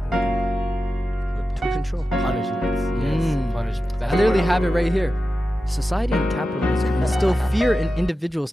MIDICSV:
0, 0, Header, 1, 4, 480
1, 0, Start_track
1, 0, Tempo, 1000000
1, 58, Time_signature, 4, 2, 24, 8
1, 3884, End_track
2, 0, Start_track
2, 0, Title_t, "Grand piano"
2, 0, Program_c, 0, 0
2, 57, Note_on_c, 0, 77, 92
2, 68, Note_on_c, 0, 65, 67
2, 764, Note_off_c, 0, 65, 0
2, 777, Note_on_c, 0, 78, 88
2, 790, Note_on_c, 0, 66, 74
2, 799, Note_off_c, 0, 77, 0
2, 831, Note_off_c, 0, 78, 0
2, 842, Note_off_c, 0, 66, 0
2, 1015, Note_on_c, 0, 77, 85
2, 1028, Note_on_c, 0, 65, 68
2, 1964, Note_off_c, 0, 65, 0
2, 1980, Note_on_c, 0, 78, 78
2, 1992, Note_on_c, 0, 66, 57
2, 2005, Note_off_c, 0, 77, 0
2, 3400, Note_off_c, 0, 78, 0
2, 3406, Note_off_c, 0, 66, 0
2, 3884, End_track
3, 0, Start_track
3, 0, Title_t, "Grand piano"
3, 0, Program_c, 1, 0
3, 0, Control_c, 1, 64, 127
3, 0, Note_on_c, 1, 49, 62
3, 0, Note_on_c, 1, 53, 66
3, 0, Note_on_c, 1, 56, 59
3, 0, Note_on_c, 1, 60, 60
3, 0, Note_on_c, 1, 63, 72
3, 0, Note_on_c, 1, 68, 72
3, 58, Note_on_c, 1, 54, 69
3, 58, Note_on_c, 1, 58, 67
3, 60, Note_on_c, 1, 61, 60
3, 63, Note_off_c, 1, 49, 0
3, 63, Note_off_c, 1, 56, 0
3, 63, Note_off_c, 1, 60, 0
3, 63, Control_c, 1, 64, 0
3, 64, Note_off_c, 1, 63, 0
3, 64, Note_off_c, 1, 68, 0
3, 64, Note_on_c, 1, 70, 79
3, 67, Note_off_c, 1, 53, 0
3, 142, Control_c, 1, 64, 127
3, 970, Note_off_c, 1, 54, 0
3, 970, Note_off_c, 1, 58, 0
3, 971, Note_off_c, 1, 61, 0
3, 973, Note_off_c, 1, 70, 0
3, 1014, Note_on_c, 1, 54, 66
3, 1015, Note_on_c, 1, 58, 64
3, 1018, Note_on_c, 1, 61, 61
3, 1019, Note_on_c, 1, 65, 64
3, 1021, Note_on_c, 1, 73, 76
3, 1244, Note_off_c, 1, 54, 0
3, 1244, Note_off_c, 1, 58, 0
3, 1246, Note_off_c, 1, 61, 0
3, 1246, Note_off_c, 1, 65, 0
3, 1247, Note_off_c, 1, 73, 0
3, 1255, Note_on_c, 1, 54, 64
3, 1258, Note_on_c, 1, 58, 59
3, 1258, Note_on_c, 1, 61, 63
3, 1261, Note_on_c, 1, 65, 61
3, 1264, Note_on_c, 1, 70, 75
3, 1940, Note_off_c, 1, 54, 0
3, 1942, Note_off_c, 1, 58, 0
3, 1942, Note_off_c, 1, 61, 0
3, 1943, Note_off_c, 1, 65, 0
3, 1945, Note_off_c, 1, 70, 0
3, 1976, Note_on_c, 1, 54, 67
3, 1977, Note_on_c, 1, 56, 64
3, 1979, Note_on_c, 1, 60, 62
3, 1980, Note_on_c, 1, 44, 61
3, 1981, Note_on_c, 1, 63, 65
3, 1983, Control_c, 1, 64, 0
3, 1983, Note_on_c, 1, 68, 78
3, 2076, Control_c, 1, 64, 127
3, 2679, Note_off_c, 1, 44, 0
3, 2889, Note_off_c, 1, 54, 0
3, 2889, Note_off_c, 1, 56, 0
3, 2890, Note_off_c, 1, 60, 0
3, 2891, Note_off_c, 1, 63, 0
3, 2892, Note_off_c, 1, 68, 0
3, 2935, Note_on_c, 1, 54, 82
3, 2935, Note_on_c, 1, 56, 67
3, 2938, Note_on_c, 1, 60, 69
3, 2941, Note_on_c, 1, 63, 76
3, 2944, Note_on_c, 1, 70, 83
3, 3164, Note_off_c, 1, 54, 0
3, 3164, Note_off_c, 1, 56, 0
3, 3166, Note_off_c, 1, 60, 0
3, 3167, Note_off_c, 1, 63, 0
3, 3169, Note_off_c, 1, 70, 0
3, 3175, Note_on_c, 1, 54, 78
3, 3176, Note_on_c, 1, 56, 70
3, 3178, Note_on_c, 1, 60, 68
3, 3180, Note_on_c, 1, 63, 68
3, 3183, Note_on_c, 1, 66, 83
3, 3419, Note_on_c, 1, 78, 73
3, 3642, Note_off_c, 1, 78, 0
3, 3651, Note_on_c, 1, 75, 83
3, 3860, Note_off_c, 1, 54, 0
3, 3861, Note_off_c, 1, 56, 0
3, 3862, Note_off_c, 1, 60, 0
3, 3863, Note_off_c, 1, 63, 0
3, 3864, Note_off_c, 1, 66, 0
3, 3882, Note_off_c, 1, 75, 0
3, 3884, End_track
4, 0, Start_track
4, 0, Title_t, "Sub bass"
4, 0, Program_c, 2, 38
4, 52, Note_on_c, 2, 30, 101
4, 756, Note_off_c, 2, 30, 0
4, 776, Note_on_c, 2, 30, 97
4, 1118, Note_off_c, 2, 30, 0
4, 1257, Note_on_c, 2, 30, 84
4, 1980, Note_on_c, 2, 32, 104
4, 1987, Note_off_c, 2, 30, 0
4, 2679, Note_off_c, 2, 32, 0
4, 2698, Note_on_c, 2, 32, 101
4, 3039, Note_off_c, 2, 32, 0
4, 3178, Note_on_c, 2, 36, 94
4, 3639, Note_off_c, 2, 36, 0
4, 3659, Note_on_c, 2, 32, 91
4, 3882, Note_off_c, 2, 32, 0
4, 3884, End_track
0, 0, End_of_file